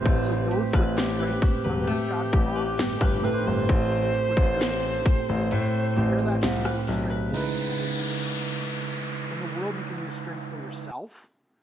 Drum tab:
HH |x-x-x-o-x-x-x---|x-x-x-x-x-xxx-o-|----------------|
SD |---ro-------or--|----o-------or--|----------------|
BD |o--o--o---o--o--|o--o--o---------|----------------|